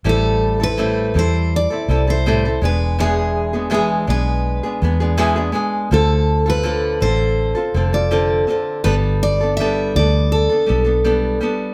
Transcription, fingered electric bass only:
X:1
M:4/4
L:1/16
Q:1/4=82
K:Am
V:1 name="Fingered electric bass" clef=bass
A,,,6 E,,3 z C,,4 E,,,2- | E,,,6 B,,,3 z E,,4 z2 | D,,6 A,,,3 z F,,,4 z2 | G,,,6 D,,3 z B,,,4 z2 |]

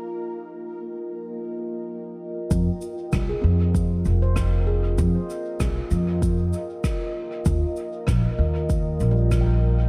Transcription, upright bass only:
X:1
M:4/4
L:1/8
Q:"Swing 16ths" 1/4=97
K:Fm
V:1 name="Upright bass" clef=bass
z8 | F,, z C,, F,,2 F,,,3 | F,, z C,, F,,2 z3 | E,, z B,,, E,,2 B,,,3 |]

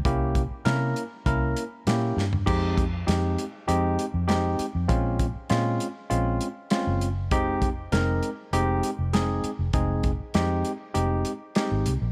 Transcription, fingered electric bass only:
X:1
M:4/4
L:1/16
Q:1/4=99
K:Fm
V:1 name="Fingered electric bass" clef=bass
C,,3 z C,2 z2 C,,2 z2 B,,2 G,,2 | F,,4 F,,2 z2 F,,2 z F,,3 z F,, | B,,,3 z B,,2 z2 B,,,2 z3 _G,,,3 | F,,,4 F,,,2 z2 F,,,2 z F,,,3 z F,,, |
F,,,3 z F,,2 z2 F,,,2 z3 A,,, C,, B,,, |]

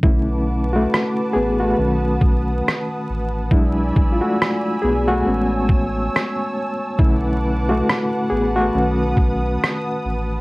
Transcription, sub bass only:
X:1
M:4/4
L:1/16
Q:"Swing 16ths" 1/4=69
K:Bdor
V:1 name="Sub bass" clef=bass
B,,,4 z2 A,,,2 B,,,2 B,,,2 z2 A,,,2 | B,,,2 A,,, z3 B,,,2 A,,,4 z4 | B,,,4 z2 A,,,2 B,,,2 B,,,2 z2 A,,,2 |]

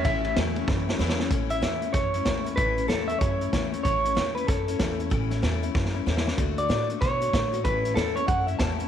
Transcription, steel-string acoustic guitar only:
X:1
M:4/4
L:1/8
Q:"Swing" 1/4=189
K:A
V:1 name="Steel-string acoustic guitar"
[A,,E,A,CE] [A,CE] [A,,E,A,CE] [A,CE] [E,A,CE] [A,CE] [A,,E,A,CE] [A,CE] | [A,,E,A,CE] [A,CE] [A,,E,A,CE] [A,CE] [E,A,CE] [A,CE] [A,,E,A,CE] [A,CE] | [A,,E,A,CE] [A,CE] [A,,E,A,CE] [A,CE] [E,A,CE] [A,CE] [A,,E,A,CE] [A,CE] | [A,,E,A,CE] [A,CE] [A,,E,A,CE] [A,CE] [E,A,CE] [A,CE] [A,,E,A,CE] [A,CE] |
[A,,E,A,CE] [A,CE] [A,,E,A,CE] [A,CE] [E,A,CE] [A,CE] [A,,E,A,CE] [A,CE] | [D,A,DF] [A,DF] [D,A,DF] [A,DF] [D,A,DF] [A,DF] [D,A,DF] [A,DF] | [A,,E,A,CE] [A,CE] [A,,E,A,CE] [A,CE] [E,A,CE] [A,CE] [A,,E,A,CE] [A,CE] |]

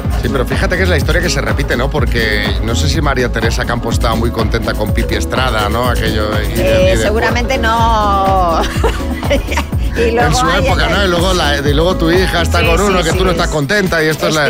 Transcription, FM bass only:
X:1
M:4/4
L:1/8
Q:"Swing 16ths" 1/4=124
K:Dlyd
V:1 name="FM bass" clef=bass
z A,,, z E,, z A,,, z A,,, | z A,,, z E,, z A,,, z E,,, | z D,, z A,,, z D,, z D,, | z D,, z A,,, z D,, z D,, |
z D,, z A,,, z D,, z D,, | z D,, z A,,, z D,, z D,, | z A,,, z E,, z A,,, z A,,, |]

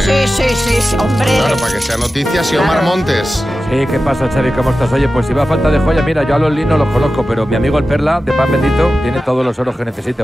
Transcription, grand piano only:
X:1
M:4/4
L:1/8
Q:"Swing" 1/4=182
K:Ab
V:1 name="Grand piano"
z4 z [F,B,EAc]2 [E,A,DGB] | z4 z [F,B,EAc]2 [_F,B,EA_c] | z6 z [=E,B,^D^G=B] | z2 [^D,^G,_D^FB] z4 z |
z [^F,=B,=E_Bd]3 z4 | [F,B,EAc] z [F,B,EAB] z2 [F,B,EAc]3 | [K:Db] z3 [F,B,EAc]3 z2 |]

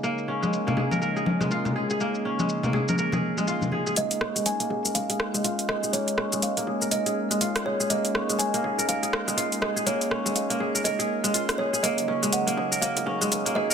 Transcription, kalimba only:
X:1
M:4/4
L:1/8
Q:"Swing 16ths" 1/4=122
K:Bbm
V:1 name="Kalimba"
z8 | z8 | e2 a2 f3 e | d2 f2 e3 d |
e2 a2 f3 e | d2 f2 e3 d | e2 g2 f3 e |]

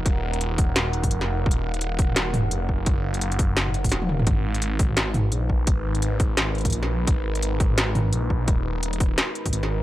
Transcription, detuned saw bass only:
X:1
M:4/4
L:1/8
Q:"Swing 16ths" 1/4=171
K:G#dor
V:1 name="Detuned saw bass" clef=bass
D,,,6 E,,,2 | D,,,6 E,,,2 | F,,,6 D,,,2 | G,,,6 A,,,2 |
G,,,6 A,,,2 | G,,,6 A,,,2 | D,,,4 z2 G,,,2 |]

